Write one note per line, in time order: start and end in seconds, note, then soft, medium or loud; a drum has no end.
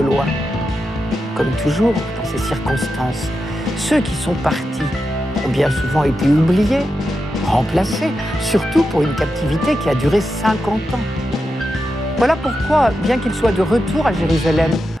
0.00 0.10 E3 loud
0.00 0.27 A5 loud
0.11 0.22 A1 medium
0.11 0.24 A2 medium
0.11 0.26 E3 medium
0.11 0.25 A3 medium
0.11 high tom medium
0.26 0.45 E1 medium
0.26 0.67 A2 medium
0.26 0.68 E3 medium
0.26 0.69 A3 medium
0.26 0.68 A5 loud
0.26 mid tom loud
0.40 mid tom medium
0.54 0.64 A1 medium
0.54 floor tom loud
0.61 floor tom medium
0.68 0.94 A1 medium
0.68 1.10 A2 medium
0.68 1.11 E3 medium
0.68 1.12 A3 medium
0.68 kick medium
0.68 open hi-hat soft
0.96 1.10 A1 medium
0.96 kick medium
1.11 1.37 A2 medium
1.11 1.36 A2 medium
1.11 1.38 E3 medium
1.11 1.39 A3 medium
1.11 snare loud
1.11 open hi-hat soft
1.38 1.52 A1 medium
1.38 1.52 A2 medium
1.38 1.53 E3 medium
1.38 1.53 A3 medium
1.38 1.53 C5 medium
1.53 1.92 A1 medium
1.53 1.94 A2 medium
1.53 1.95 E3 medium
1.53 1.95 A3 medium
1.53 1.81 D5 medium
1.53 kick medium
1.53 open hi-hat soft
1.81 2.24 E5 loud
1.95 2.21 A1 medium
1.95 2.21 A2 medium
1.95 2.22 E3 medium
1.95 2.22 A3 medium
1.95 snare loud
1.95 open hi-hat soft
2.23 2.37 A1 medium
2.23 2.37 A2 medium
2.23 2.38 E3 medium
2.23 2.38 A3 medium
2.23 2.38 G4 medium
2.38 2.63 A1 medium
2.38 2.80 A2 medium
2.38 2.81 E3 medium
2.38 2.82 A3 loud
2.38 2.47 A4 medium
2.38 kick loud
2.38 open hi-hat soft
2.65 2.79 A1 medium
2.65 3.90 C5 medium
2.65 kick medium
2.80 3.19 A1 medium
2.80 3.06 A2 medium
2.80 3.08 E3 medium
2.80 3.07 A3 medium
2.80 snare loud
2.80 open hi-hat soft
3.07 3.21 A2 medium
3.07 3.21 E3 medium
3.07 3.23 A3 medium
3.22 3.48 A1 medium
3.22 3.64 A2 medium
3.22 3.64 E3 medium
3.22 3.65 A3 medium
3.22 kick medium
3.22 open hi-hat soft
3.50 3.64 A1 medium
3.65 3.90 A1 medium
3.65 3.91 A2 medium
3.65 3.93 E3 medium
3.65 3.93 A3 medium
3.65 snare medium
3.65 open hi-hat soft
3.92 4.06 A1 medium
3.92 4.07 A2 medium
3.92 4.07 E3 medium
3.92 4.08 A3 medium
4.07 4.33 C2 medium
4.07 4.48 C3 medium
4.07 4.50 G3 medium
4.07 4.50 C4 medium
4.07 kick medium
4.07 open hi-hat soft
4.35 4.49 C2 medium
4.35 kick medium
4.35 snare soft
4.50 4.76 C3 medium
4.50 4.75 C3 medium
4.50 4.78 G3 medium
4.50 4.78 C4 medium
4.50 snare loud
4.50 open hi-hat soft
4.77 4.91 C2 medium
4.77 4.91 C3 medium
4.77 4.92 G3 medium
4.77 4.92 C4 medium
4.77 4.85 D5 medium
4.92 5.32 C2 medium
4.92 5.33 C3 medium
4.92 5.34 G3 medium
4.92 5.34 C4 loud
4.92 5.35 E5 medium
4.92 kick loud
4.92 open hi-hat soft
5.34 5.61 C2 medium
5.34 5.61 C3 medium
5.34 5.62 G3 medium
5.34 5.62 C4 medium
5.34 5.43 E5 medium
5.34 snare loud
5.34 open hi-hat soft
5.62 5.77 C2 medium
5.62 5.76 C3 medium
5.62 5.77 G3 medium
5.62 5.77 C4 medium
5.62 6.45 B4 medium
5.77 6.03 G1 medium
5.77 6.19 G2 medium
5.77 6.20 D3 medium
5.77 6.21 G3 medium
5.77 kick loud
5.77 open hi-hat soft
6.05 6.19 G1 medium
6.05 kick medium
6.20 6.59 G1 medium
6.20 6.47 G2 medium
6.20 6.48 D3 medium
6.20 6.48 G3 medium
6.20 snare loud
6.20 open hi-hat soft
6.48 6.62 G2 medium
6.48 6.63 D3 medium
6.48 6.63 G3 medium
6.63 6.88 G1 medium
6.63 7.05 G2 medium
6.63 7.05 D3 medium
6.63 7.06 G3 loud
6.63 kick medium
6.63 snare medium
6.78 snare soft
6.90 7.04 G1 medium
6.99 snare medium
7.05 7.31 G1 medium
7.05 7.32 G2 medium
7.05 7.33 D3 medium
7.05 7.33 G3 medium
7.05 snare medium
7.32 7.47 G1 medium
7.32 7.47 G2 medium
7.32 7.48 D3 medium
7.32 7.48 G3 medium
7.32 snare medium
7.43 snare medium
7.48 7.73 A1 medium
7.48 7.90 A2 medium
7.48 7.91 E3 medium
7.48 7.92 A3 medium
7.48 kick loud
7.48 open hi-hat soft
7.76 7.89 A1 medium
7.76 kick medium
7.90 8.15 A2 medium
7.90 8.16 A2 medium
7.90 8.17 E3 medium
7.90 8.18 A3 medium
7.90 snare medium
7.90 open hi-hat soft
8.17 8.32 A1 medium
8.17 8.31 A2 medium
8.17 8.33 E3 medium
8.17 8.33 A3 medium
8.17 8.34 D#5 medium
8.32 8.73 A1 medium
8.32 8.74 A2 medium
8.32 8.75 E3 medium
8.32 8.75 A3 loud
8.32 8.62 E5 medium
8.32 kick medium
8.32 open hi-hat soft
8.62 8.76 G5 medium
8.75 9.01 A1 medium
8.75 9.01 A2 medium
8.75 9.03 E3 medium
8.75 9.02 A3 medium
8.75 8.85 G5 medium
8.75 snare loud
8.75 open hi-hat soft
9.02 9.17 A1 medium
9.02 9.16 A2 medium
9.02 9.18 E3 medium
9.02 9.18 A3 medium
9.02 9.18 A4 medium
9.18 9.44 A1 medium
9.18 9.60 A2 medium
9.18 9.62 E3 medium
9.18 9.61 A3 medium
9.18 9.47 C5 medium
9.18 kick loud
9.18 open hi-hat soft
9.46 9.60 A1 medium
9.46 10.71 D5 medium
9.46 kick medium
9.61 10.00 A1 medium
9.61 9.87 A2 medium
9.61 9.88 E3 medium
9.61 9.88 A3 medium
9.61 snare loud
9.61 open hi-hat soft
9.88 10.02 A2 medium
9.88 10.03 E3 medium
9.88 10.04 A3 medium
10.03 10.29 A1 medium
10.03 10.44 A2 medium
10.03 10.45 E3 medium
10.03 10.45 A3 loud
10.03 kick loud
10.03 open hi-hat soft
10.31 10.45 A1 medium
10.45 10.72 A1 medium
10.45 10.72 A2 medium
10.45 10.73 E3 medium
10.45 10.74 A3 medium
10.45 snare loud
10.45 open hi-hat medium
10.73 10.88 B1 medium
10.73 10.88 A2 medium
10.73 10.88 E3 medium
10.73 10.89 A3 medium
10.89 11.14 C2 medium
10.89 11.30 C3 medium
10.89 11.31 G3 medium
10.89 11.31 C4 loud
10.89 kick loud
10.89 open hi-hat soft
11.16 11.31 C2 medium
11.16 kick medium
11.16 snare soft
11.31 11.57 C3 medium
11.31 11.59 G3 medium
11.31 11.58 C4 medium
11.31 snare loud
11.31 open hi-hat soft
11.58 11.74 C2 medium
11.58 11.73 C3 medium
11.58 11.73 G3 medium
11.58 11.74 C4 medium
11.58 11.76 C5 medium
11.74 12.14 C2 medium
11.74 12.16 C3 medium
11.74 12.17 G3 medium
11.74 12.18 C4 loud
11.74 12.19 D5 loud
11.74 kick loud
11.74 open hi-hat soft
12.17 12.42 C2 medium
12.17 12.44 C3 medium
12.17 12.44 G3 medium
12.17 12.45 C4 medium
12.17 12.25 C5 medium
12.17 snare loud
12.17 open hi-hat soft
12.44 12.59 C2 medium
12.44 12.59 C3 medium
12.44 12.59 G3 medium
12.44 12.60 C4 medium
12.44 13.83 B4 medium
12.60 12.85 G1 medium
12.60 13.01 G2 medium
12.60 13.03 D3 medium
12.60 13.03 G3 loud
12.60 kick loud
12.60 open hi-hat soft
12.87 13.01 G1 medium
12.87 kick medium
12.87 snare soft
13.02 13.41 G1 medium
13.02 13.29 G2 medium
13.02 13.30 D3 medium
13.02 13.30 G3 medium
13.02 snare loud
13.02 open hi-hat soft
13.30 13.44 G2 medium
13.30 13.44 D3 medium
13.30 13.45 G3 medium
13.45 13.70 G1 medium
13.45 13.86 G2 medium
13.45 13.87 D3 loud
13.45 13.88 G3 loud
13.45 kick loud
13.45 snare medium
13.71 13.86 G1 medium
13.71 high tom medium
13.79 high tom medium
13.87 14.13 G1 medium
13.87 14.14 G2 medium
13.87 14.15 D3 medium
13.87 14.15 G3 medium
13.87 mid tom medium
14.14 14.28 G1 medium
14.14 14.29 G2 medium
14.14 14.29 D3 medium
14.14 14.30 G3 medium
14.14 floor tom medium
14.22 floor tom medium
14.30 14.55 A1 loud
14.30 14.56 A2 loud
14.30 kick loud
14.30 crash loud
14.57 14.71 D2 medium
14.57 14.71 D3 loud
14.57 kick loud
14.71 14.97 A1 medium
14.71 14.94 A2 medium
14.71 snare loud
14.71 open hi-hat medium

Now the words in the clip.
loin. Comme toujours dans ces circonstances, ceux qui sont partis ont bien souvent été oubliés, remplacés, surtout pour une captivité qui a duré 50 ans. Voilà pourquoi, bien qu'il soit de retour à Jérusalem,